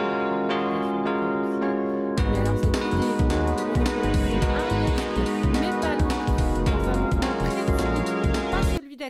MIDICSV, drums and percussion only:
0, 0, Header, 1, 2, 480
1, 0, Start_track
1, 0, Tempo, 560748
1, 1864, Time_signature, 4, 2, 24, 8
1, 7511, End_track
2, 0, Start_track
2, 0, Title_t, "Drums"
2, 1863, Note_on_c, 9, 36, 126
2, 1863, Note_on_c, 9, 42, 79
2, 1863, Note_on_c, 9, 54, 71
2, 1948, Note_off_c, 9, 54, 0
2, 1949, Note_off_c, 9, 36, 0
2, 1949, Note_off_c, 9, 42, 0
2, 2012, Note_on_c, 9, 42, 58
2, 2097, Note_off_c, 9, 42, 0
2, 2102, Note_on_c, 9, 42, 75
2, 2187, Note_off_c, 9, 42, 0
2, 2251, Note_on_c, 9, 36, 85
2, 2252, Note_on_c, 9, 42, 55
2, 2337, Note_off_c, 9, 36, 0
2, 2338, Note_off_c, 9, 42, 0
2, 2343, Note_on_c, 9, 38, 124
2, 2345, Note_on_c, 9, 42, 75
2, 2346, Note_on_c, 9, 54, 93
2, 2429, Note_off_c, 9, 38, 0
2, 2431, Note_off_c, 9, 42, 0
2, 2432, Note_off_c, 9, 54, 0
2, 2494, Note_on_c, 9, 42, 54
2, 2580, Note_off_c, 9, 42, 0
2, 2584, Note_on_c, 9, 46, 68
2, 2585, Note_on_c, 9, 54, 61
2, 2669, Note_off_c, 9, 46, 0
2, 2670, Note_off_c, 9, 54, 0
2, 2731, Note_on_c, 9, 42, 51
2, 2732, Note_on_c, 9, 36, 97
2, 2817, Note_off_c, 9, 42, 0
2, 2818, Note_off_c, 9, 36, 0
2, 2824, Note_on_c, 9, 54, 66
2, 2825, Note_on_c, 9, 42, 78
2, 2826, Note_on_c, 9, 38, 66
2, 2910, Note_off_c, 9, 42, 0
2, 2910, Note_off_c, 9, 54, 0
2, 2911, Note_off_c, 9, 38, 0
2, 2974, Note_on_c, 9, 42, 58
2, 3060, Note_off_c, 9, 42, 0
2, 3062, Note_on_c, 9, 42, 69
2, 3065, Note_on_c, 9, 54, 66
2, 3147, Note_off_c, 9, 42, 0
2, 3150, Note_off_c, 9, 54, 0
2, 3211, Note_on_c, 9, 36, 97
2, 3212, Note_on_c, 9, 42, 54
2, 3297, Note_off_c, 9, 36, 0
2, 3298, Note_off_c, 9, 42, 0
2, 3302, Note_on_c, 9, 38, 127
2, 3306, Note_on_c, 9, 42, 74
2, 3306, Note_on_c, 9, 54, 104
2, 3387, Note_off_c, 9, 38, 0
2, 3391, Note_off_c, 9, 42, 0
2, 3391, Note_off_c, 9, 54, 0
2, 3453, Note_on_c, 9, 42, 57
2, 3538, Note_off_c, 9, 42, 0
2, 3542, Note_on_c, 9, 46, 82
2, 3543, Note_on_c, 9, 36, 100
2, 3543, Note_on_c, 9, 54, 70
2, 3628, Note_off_c, 9, 46, 0
2, 3629, Note_off_c, 9, 36, 0
2, 3629, Note_off_c, 9, 54, 0
2, 3691, Note_on_c, 9, 42, 48
2, 3777, Note_off_c, 9, 42, 0
2, 3783, Note_on_c, 9, 36, 119
2, 3783, Note_on_c, 9, 54, 74
2, 3784, Note_on_c, 9, 42, 83
2, 3869, Note_off_c, 9, 36, 0
2, 3869, Note_off_c, 9, 42, 0
2, 3869, Note_off_c, 9, 54, 0
2, 3932, Note_on_c, 9, 42, 56
2, 4017, Note_off_c, 9, 42, 0
2, 4021, Note_on_c, 9, 42, 71
2, 4107, Note_off_c, 9, 42, 0
2, 4171, Note_on_c, 9, 36, 90
2, 4171, Note_on_c, 9, 42, 58
2, 4257, Note_off_c, 9, 36, 0
2, 4257, Note_off_c, 9, 42, 0
2, 4262, Note_on_c, 9, 38, 122
2, 4264, Note_on_c, 9, 42, 73
2, 4265, Note_on_c, 9, 54, 88
2, 4348, Note_off_c, 9, 38, 0
2, 4350, Note_off_c, 9, 42, 0
2, 4351, Note_off_c, 9, 54, 0
2, 4413, Note_on_c, 9, 42, 53
2, 4499, Note_off_c, 9, 42, 0
2, 4502, Note_on_c, 9, 46, 70
2, 4503, Note_on_c, 9, 54, 67
2, 4587, Note_off_c, 9, 46, 0
2, 4588, Note_off_c, 9, 54, 0
2, 4650, Note_on_c, 9, 42, 53
2, 4652, Note_on_c, 9, 36, 97
2, 4736, Note_off_c, 9, 42, 0
2, 4738, Note_off_c, 9, 36, 0
2, 4744, Note_on_c, 9, 42, 76
2, 4744, Note_on_c, 9, 54, 71
2, 4745, Note_on_c, 9, 38, 66
2, 4829, Note_off_c, 9, 54, 0
2, 4830, Note_off_c, 9, 42, 0
2, 4831, Note_off_c, 9, 38, 0
2, 4893, Note_on_c, 9, 42, 55
2, 4979, Note_off_c, 9, 42, 0
2, 4982, Note_on_c, 9, 42, 73
2, 4985, Note_on_c, 9, 54, 75
2, 5067, Note_off_c, 9, 42, 0
2, 5070, Note_off_c, 9, 54, 0
2, 5131, Note_on_c, 9, 36, 104
2, 5133, Note_on_c, 9, 42, 59
2, 5217, Note_off_c, 9, 36, 0
2, 5218, Note_off_c, 9, 42, 0
2, 5222, Note_on_c, 9, 38, 127
2, 5226, Note_on_c, 9, 42, 87
2, 5226, Note_on_c, 9, 54, 100
2, 5307, Note_off_c, 9, 38, 0
2, 5311, Note_off_c, 9, 42, 0
2, 5311, Note_off_c, 9, 54, 0
2, 5371, Note_on_c, 9, 36, 80
2, 5374, Note_on_c, 9, 42, 54
2, 5456, Note_off_c, 9, 36, 0
2, 5459, Note_off_c, 9, 42, 0
2, 5464, Note_on_c, 9, 36, 98
2, 5464, Note_on_c, 9, 46, 75
2, 5465, Note_on_c, 9, 54, 71
2, 5549, Note_off_c, 9, 36, 0
2, 5549, Note_off_c, 9, 46, 0
2, 5550, Note_off_c, 9, 54, 0
2, 5611, Note_on_c, 9, 42, 53
2, 5697, Note_off_c, 9, 42, 0
2, 5704, Note_on_c, 9, 36, 125
2, 5704, Note_on_c, 9, 42, 83
2, 5704, Note_on_c, 9, 54, 72
2, 5789, Note_off_c, 9, 36, 0
2, 5789, Note_off_c, 9, 54, 0
2, 5790, Note_off_c, 9, 42, 0
2, 5853, Note_on_c, 9, 42, 52
2, 5938, Note_off_c, 9, 42, 0
2, 5941, Note_on_c, 9, 42, 71
2, 6027, Note_off_c, 9, 42, 0
2, 6091, Note_on_c, 9, 36, 91
2, 6091, Note_on_c, 9, 42, 61
2, 6176, Note_off_c, 9, 36, 0
2, 6176, Note_off_c, 9, 42, 0
2, 6182, Note_on_c, 9, 38, 120
2, 6184, Note_on_c, 9, 42, 80
2, 6185, Note_on_c, 9, 54, 93
2, 6267, Note_off_c, 9, 38, 0
2, 6269, Note_off_c, 9, 42, 0
2, 6270, Note_off_c, 9, 54, 0
2, 6333, Note_on_c, 9, 42, 55
2, 6419, Note_off_c, 9, 42, 0
2, 6423, Note_on_c, 9, 46, 76
2, 6424, Note_on_c, 9, 54, 64
2, 6509, Note_off_c, 9, 46, 0
2, 6510, Note_off_c, 9, 54, 0
2, 6571, Note_on_c, 9, 42, 52
2, 6572, Note_on_c, 9, 36, 92
2, 6656, Note_off_c, 9, 42, 0
2, 6658, Note_off_c, 9, 36, 0
2, 6664, Note_on_c, 9, 54, 72
2, 6665, Note_on_c, 9, 42, 75
2, 6666, Note_on_c, 9, 38, 59
2, 6750, Note_off_c, 9, 42, 0
2, 6750, Note_off_c, 9, 54, 0
2, 6751, Note_off_c, 9, 38, 0
2, 6815, Note_on_c, 9, 42, 59
2, 6900, Note_off_c, 9, 42, 0
2, 6902, Note_on_c, 9, 42, 75
2, 6905, Note_on_c, 9, 54, 71
2, 6988, Note_off_c, 9, 42, 0
2, 6991, Note_off_c, 9, 54, 0
2, 7051, Note_on_c, 9, 36, 95
2, 7054, Note_on_c, 9, 42, 61
2, 7137, Note_off_c, 9, 36, 0
2, 7139, Note_off_c, 9, 42, 0
2, 7142, Note_on_c, 9, 38, 127
2, 7146, Note_on_c, 9, 42, 76
2, 7146, Note_on_c, 9, 54, 93
2, 7228, Note_off_c, 9, 38, 0
2, 7231, Note_off_c, 9, 54, 0
2, 7232, Note_off_c, 9, 42, 0
2, 7293, Note_on_c, 9, 42, 57
2, 7379, Note_off_c, 9, 42, 0
2, 7383, Note_on_c, 9, 36, 103
2, 7383, Note_on_c, 9, 46, 82
2, 7384, Note_on_c, 9, 54, 70
2, 7468, Note_off_c, 9, 46, 0
2, 7469, Note_off_c, 9, 36, 0
2, 7470, Note_off_c, 9, 54, 0
2, 7511, End_track
0, 0, End_of_file